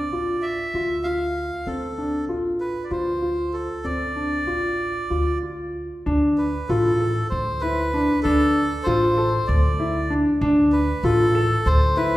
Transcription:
0.00 0.12 D2 medium
0.00 0.46 D5 medium
0.12 0.62 A1 medium
0.12 0.49 F4 medium
0.42 1.07 E5 medium
0.74 1.49 D2 medium
0.74 0.93 F4 medium
1.03 1.42 F4 medium
1.03 1.68 F5 medium
1.67 2.29 D2 medium
1.67 1.85 C4 medium
1.67 2.25 A4 medium
1.98 2.16 D4 medium
2.29 2.79 A1 medium
2.29 2.66 F4 medium
2.60 2.85 B4 medium
2.84 2.91 D5 medium
2.91 3.66 D2 medium
2.91 3.09 F4 medium
2.91 3.56 C5 medium
3.22 3.59 F4 medium
3.53 3.86 A4 medium
3.84 4.47 D2 medium
3.84 4.03 C4 medium
3.84 5.38 D5 medium
4.16 4.34 D4 medium
4.47 4.98 A1 medium
4.47 4.84 F4 medium
5.10 5.88 D2 medium
5.10 5.29 F4 medium
5.43 5.80 F4 medium
6.06 6.57 D2 medium
6.06 6.43 D4 medium
6.38 6.70 B4 medium
6.69 7.19 A1 medium
6.69 6.88 F4 medium
6.69 7.27 A4 medium
7.00 7.37 A4 medium
7.29 8.07 D2 medium
7.29 7.63 C5 medium
7.61 7.81 E4 medium
7.61 8.20 B4 medium
7.94 8.12 D4 medium
8.23 8.75 D2 medium
8.23 8.61 D4 loud
8.23 8.87 A4 medium
8.83 9.36 A1 medium
8.83 9.05 F4 medium
8.83 9.49 C5 loud
9.18 9.54 A4 medium
9.47 10.23 D2 loud
9.47 10.14 D5 loud
9.80 9.98 E4 medium
10.10 10.29 D4 medium
10.41 10.91 D2 loud
10.41 10.78 D4 loud
10.72 11.04 B4 medium
11.03 11.53 A1 loud
11.03 11.22 F4 medium
11.03 11.68 A4 loud
11.35 11.71 A4 medium
11.66 12.17 D2 loud
11.66 11.98 C5 loud
11.97 12.15 E4 medium
11.97 12.17 B4 loud

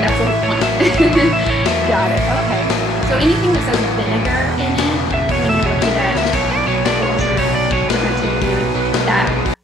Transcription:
0.00 2.13 A3 medium
0.00 2.13 E4 medium
0.00 2.13 C#5 medium
0.08 0.37 A1 medium
0.08 0.38 A2 medium
0.08 0.39 E3 medium
0.08 0.26 C#5 medium
0.08 kick loud
0.08 open hi-hat soft
0.27 0.43 E5 medium
0.41 0.58 A1 medium
0.41 0.58 A2 medium
0.41 0.59 E3 medium
0.41 0.60 C#5 medium
0.60 0.89 A1 medium
0.60 0.91 A2 medium
0.60 0.91 F#3 medium
0.60 0.79 E5 medium
0.60 snare loud
0.60 open hi-hat soft
0.80 0.96 C#5 medium
0.94 1.10 A1 medium
0.94 1.11 A2 medium
0.94 1.11 F#3 medium
0.94 1.13 E5 medium
0.94 kick medium
1.12 1.42 A1 medium
1.12 1.43 A2 medium
1.12 1.43 E3 medium
1.12 1.31 C#5 medium
1.12 kick medium
1.12 open hi-hat medium
1.33 1.48 E5 medium
1.45 1.62 A1 medium
1.45 1.63 A2 medium
1.45 1.63 E3 medium
1.45 kick medium
1.50 1.66 C#5 medium
1.64 1.94 E2 medium
1.64 1.95 A2 medium
1.64 1.95 F#3 medium
1.64 3.18 E5 loud
1.64 snare loud
1.64 open hi-hat medium
1.98 2.15 A2 medium
1.98 2.14 A2 medium
1.98 2.15 F#3 medium
2.16 2.46 A1 medium
2.16 2.47 A2 medium
2.16 2.47 E3 medium
2.16 2.34 A#3 medium
2.16 2.34 F4 medium
2.16 2.34 D5 medium
2.16 kick loud
2.16 open hi-hat medium
2.35 4.23 A3 medium
2.35 4.23 E4 medium
2.35 4.23 C#5 medium
2.50 2.67 A1 medium
2.50 2.67 A2 medium
2.50 2.67 E3 medium
2.69 2.98 A1 medium
2.69 2.99 A2 medium
2.69 2.99 F#3 medium
2.69 snare loud
2.69 open hi-hat medium
3.02 3.19 A1 medium
3.02 3.19 A2 medium
3.02 3.19 F#3 medium
3.02 kick medium
3.21 3.66 A1 medium
3.21 3.51 A2 medium
3.21 3.51 E3 medium
3.21 kick medium
3.21 open hi-hat medium
3.54 3.71 A2 medium
3.54 3.71 E3 medium
3.54 kick medium
3.73 4.02 A1 medium
3.73 4.03 A2 medium
3.73 4.03 F#3 medium
3.73 snare loud
3.73 open hi-hat medium
4.06 4.23 A1 medium
4.06 4.23 A2 medium
4.06 4.23 F#3 medium
4.25 4.54 E1 medium
4.25 4.55 E2 medium
4.25 4.55 B2 loud
4.25 6.31 G#3 medium
4.25 6.31 E4 medium
4.25 6.32 B4 medium
4.25 kick loud
4.25 open hi-hat medium
4.58 4.74 E1 medium
4.58 4.75 E2 medium
4.58 4.75 B2 medium
4.76 5.06 E1 medium
4.76 5.07 E2 medium
4.76 5.07 C#3 medium
4.76 snare loud
4.76 open hi-hat medium
5.10 5.27 E1 medium
5.10 5.27 E2 medium
5.10 5.27 C#3 medium
5.10 5.30 E5 loud
5.10 kick medium
5.28 5.58 E1 medium
5.28 5.59 E2 medium
5.28 5.59 B2 medium
5.28 5.47 C#5 loud
5.28 kick medium
5.28 open hi-hat medium
5.49 5.65 E5 medium
5.62 5.79 E1 medium
5.62 5.79 E2 medium
5.62 5.79 B2 medium
5.62 5.82 C#5 medium
5.62 kick medium
5.80 6.10 B1 medium
5.80 6.11 E2 medium
5.80 6.11 C#3 medium
5.80 5.99 E5 medium
5.80 snare loud
5.80 open hi-hat medium
5.99 6.15 C#5 medium
6.15 6.31 C#2 medium
6.15 6.31 E2 medium
6.15 6.32 C#3 medium
6.15 6.33 E5 medium
6.15 snare medium
6.25 snare medium
6.33 6.62 B1 medium
6.33 6.63 B2 medium
6.33 6.63 F#3 medium
6.33 6.50 G3 medium
6.33 6.50 E4 medium
6.33 6.51 C5 medium
6.33 6.50 C#5 medium
6.33 kick loud
6.33 open hi-hat medium
6.33 splash medium
6.51 9.54 F#3 medium
6.51 9.54 D#4 medium
6.51 9.54 B4 medium
6.51 6.67 D5 loud
6.66 6.83 B1 medium
6.66 6.83 B2 medium
6.66 6.83 F#3 medium
6.66 6.84 C#5 medium
6.85 7.14 B1 medium
6.85 7.15 B2 medium
6.85 7.15 G#3 medium
6.85 7.02 D5 medium
6.85 snare medium
6.85 open hi-hat medium
7.03 7.20 C#5 medium
7.18 7.35 B1 medium
7.18 7.35 B2 medium
7.18 7.36 G#3 medium
7.18 7.37 D5 medium
7.18 kick medium
7.37 7.82 B1 medium
7.37 7.67 B2 medium
7.37 7.67 F#3 medium
7.37 7.55 C#5 medium
7.37 kick medium
7.37 open hi-hat medium
7.55 7.72 D5 medium
7.70 7.87 B2 medium
7.70 7.87 F#3 medium
7.70 7.89 C#5 medium
7.70 kick medium
7.89 8.18 B1 medium
7.89 8.19 B2 medium
7.89 8.19 G#3 medium
7.89 9.41 B4 loud
7.89 snare loud
7.89 open hi-hat medium
8.22 8.39 B1 medium
8.22 8.39 B2 medium
8.22 8.39 G#3 medium
8.41 8.70 B1 medium
8.41 8.71 B2 medium
8.41 8.72 F#3 medium
8.41 kick loud
8.41 open hi-hat medium
8.75 8.91 B1 medium
8.75 8.91 B2 medium
8.75 8.92 F#3 medium
8.93 9.22 B1 medium
8.93 9.23 B2 medium
8.93 9.24 G#3 medium
8.93 snare loud
8.93 open hi-hat soft
9.27 9.43 B1 medium
9.27 9.43 B2 medium
9.27 9.43 G#3 medium
9.27 kick medium
9.45 9.54 B1 medium
9.45 9.54 B2 medium
9.45 9.54 F#3 medium
9.45 kick medium
9.45 open hi-hat soft

